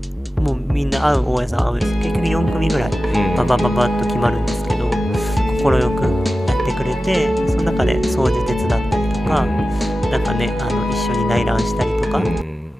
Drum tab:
HH |x-x-x---x-x-x-x-|x-x-x---x-x-x-xx|x-x-x---x-x-x-xx|x-x-x---x-x-x-xx|
SD |--------o-------|--------o--r----|------r-o---r---|--------o--r----|
BD |---o--o---o---o-|o--o--o---o-----|------o---o---o-|o--o--o---o-----|

HH |x-x-x---x-x-x-x-|x-x-x---x-x-x-xx|x-x-x---x-x-x-xx|
SD |--------o-------|--------o--r----|------r-o---r---|
BD |---o--o---o---o-|o--o--o---o-----|------o---o---o-|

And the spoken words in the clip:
もうみんな会う大家さん会うんです。結局4組ぐらいうんババババッと決まるんですけど 快くやってくれてその中で掃除手伝ったりとか、うん。なんかねあの一緒に内覧したりとか、うん。